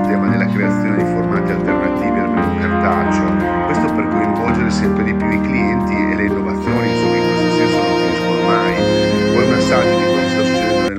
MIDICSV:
0, 0, Header, 1, 6, 480
1, 0, Start_track
1, 0, Tempo, 696864
1, 193, Time_signature, 3, 2, 24, 8
1, 2592, Tempo, 723764
1, 4992, Tempo, 700117
1, 7392, End_track
2, 0, Start_track
2, 0, Title_t, "Violin"
2, 0, Program_c, 0, 40
2, 4516, Note_on_c, 0, 70, 42
2, 5925, Note_off_c, 0, 70, 0
2, 5957, Note_on_c, 0, 72, 43
2, 7392, Note_off_c, 0, 72, 0
2, 7392, End_track
3, 0, Start_track
3, 0, Title_t, "Ambient pad"
3, 0, Program_c, 1, 92
3, 4511, Note_on_c, 1, 58, 48
3, 4515, Note_on_c, 1, 75, 52
3, 4520, Note_on_c, 1, 65, 49
3, 5922, Note_off_c, 1, 58, 0
3, 5924, Note_off_c, 1, 75, 0
3, 5962, Note_on_c, 1, 60, 49
3, 5964, Note_on_c, 1, 72, 57
3, 7367, Note_off_c, 1, 65, 0
3, 7392, Note_off_c, 1, 60, 0
3, 7392, Note_off_c, 1, 72, 0
3, 7392, End_track
4, 0, Start_track
4, 0, Title_t, "Grand piano"
4, 0, Program_c, 2, 0
4, 0, Control_c, 2, 64, 127
4, 0, Note_on_c, 2, 46, 33
4, 0, Note_on_c, 2, 62, 28
4, 0, Note_on_c, 2, 63, 23
4, 0, Note_on_c, 2, 65, 28
4, 95, Note_off_c, 2, 62, 0
4, 163, Note_off_c, 2, 46, 0
4, 190, Note_on_c, 2, 46, 37
4, 206, Control_c, 2, 64, 0
4, 209, Note_off_c, 2, 63, 0
4, 315, Control_c, 2, 64, 127
4, 335, Note_off_c, 2, 65, 0
4, 432, Note_on_c, 2, 62, 33
4, 670, Note_on_c, 2, 53, 33
4, 819, Note_off_c, 2, 62, 0
4, 909, Note_on_c, 2, 55, 30
4, 1058, Note_off_c, 2, 53, 0
4, 1153, Note_off_c, 2, 55, 0
4, 1156, Note_on_c, 2, 62, 38
4, 1387, Note_on_c, 2, 65, 35
4, 1539, Note_off_c, 2, 62, 0
4, 1604, Note_off_c, 2, 46, 0
4, 1630, Note_off_c, 2, 65, 0
4, 1632, Note_on_c, 2, 41, 50
4, 1646, Control_c, 2, 64, 0
4, 1776, Control_c, 2, 64, 127
4, 1867, Note_on_c, 2, 65, 38
4, 2106, Note_on_c, 2, 63, 36
4, 2251, Note_off_c, 2, 65, 0
4, 2346, Note_on_c, 2, 65, 32
4, 2493, Note_off_c, 2, 63, 0
4, 2590, Note_on_c, 2, 63, 38
4, 2591, Note_off_c, 2, 65, 0
4, 2826, Note_on_c, 2, 65, 31
4, 2975, Note_off_c, 2, 63, 0
4, 3045, Note_off_c, 2, 41, 0
4, 3067, Note_on_c, 2, 39, 34
4, 3070, Note_off_c, 2, 65, 0
4, 3085, Control_c, 2, 64, 0
4, 3192, Control_c, 2, 64, 127
4, 3309, Note_on_c, 2, 67, 27
4, 3555, Note_on_c, 2, 63, 25
4, 3698, Note_off_c, 2, 67, 0
4, 3795, Note_on_c, 2, 65, 20
4, 3941, Note_off_c, 2, 63, 0
4, 4034, Note_on_c, 2, 63, 23
4, 4036, Note_off_c, 2, 65, 0
4, 4277, Note_on_c, 2, 67, 21
4, 4421, Note_off_c, 2, 63, 0
4, 4489, Note_off_c, 2, 39, 0
4, 4518, Note_off_c, 2, 67, 0
4, 4519, Note_on_c, 2, 46, 39
4, 4532, Control_c, 2, 64, 0
4, 4631, Control_c, 2, 64, 127
4, 4758, Note_on_c, 2, 53, 33
4, 4987, Note_on_c, 2, 63, 32
4, 5140, Note_off_c, 2, 53, 0
4, 5233, Note_on_c, 2, 65, 34
4, 5377, Note_off_c, 2, 63, 0
4, 5470, Note_on_c, 2, 70, 34
4, 5619, Note_off_c, 2, 65, 0
4, 5709, Note_on_c, 2, 65, 35
4, 5855, Note_off_c, 2, 70, 0
4, 5926, Note_off_c, 2, 46, 0
4, 5949, Note_on_c, 2, 44, 44
4, 5950, Note_off_c, 2, 65, 0
4, 5966, Control_c, 2, 64, 0
4, 6095, Control_c, 2, 64, 127
4, 6189, Note_on_c, 2, 56, 34
4, 6435, Note_on_c, 2, 60, 36
4, 6578, Note_off_c, 2, 56, 0
4, 6674, Note_on_c, 2, 65, 37
4, 6820, Note_off_c, 2, 60, 0
4, 6911, Note_on_c, 2, 72, 42
4, 7057, Note_off_c, 2, 65, 0
4, 7153, Note_on_c, 2, 65, 40
4, 7295, Note_off_c, 2, 72, 0
4, 7364, Note_off_c, 2, 44, 0
4, 7392, Note_off_c, 2, 65, 0
4, 7392, End_track
5, 0, Start_track
5, 0, Title_t, "Viola"
5, 0, Program_c, 3, 41
5, 4517, Note_on_c, 3, 63, 44
5, 5958, Note_on_c, 3, 60, 47
5, 5969, Note_off_c, 3, 63, 0
5, 7392, Note_off_c, 3, 60, 0
5, 7392, End_track
6, 0, Start_track
6, 0, Title_t, "Cello"
6, 0, Program_c, 4, 42
6, 0, Note_on_c, 4, 55, 32
6, 673, Note_on_c, 4, 53, 37
6, 684, Note_off_c, 4, 55, 0
6, 1149, Note_off_c, 4, 53, 0
6, 1154, Note_on_c, 4, 60, 41
6, 1394, Note_on_c, 4, 58, 45
6, 1404, Note_off_c, 4, 60, 0
6, 1631, Note_on_c, 4, 56, 45
6, 1641, Note_off_c, 4, 58, 0
6, 2116, Note_on_c, 4, 55, 51
6, 2127, Note_off_c, 4, 56, 0
6, 2343, Note_on_c, 4, 53, 50
6, 2353, Note_off_c, 4, 55, 0
6, 2595, Note_on_c, 4, 58, 42
6, 2605, Note_off_c, 4, 53, 0
6, 2836, Note_on_c, 4, 56, 35
6, 2846, Note_off_c, 4, 58, 0
6, 3068, Note_off_c, 4, 56, 0
6, 3072, Note_on_c, 4, 55, 33
6, 4357, Note_off_c, 4, 55, 0
6, 4518, Note_on_c, 4, 53, 40
6, 7392, Note_off_c, 4, 53, 0
6, 7392, End_track
0, 0, End_of_file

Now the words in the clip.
tema della creazione di formati alternativi al menu cartaceo, questo per coinvolgere sempre di più i clienti e le innovazioni insomma, in questo senso non finiscono mai. Vuoi un assaggio di cosa sta succedendo nel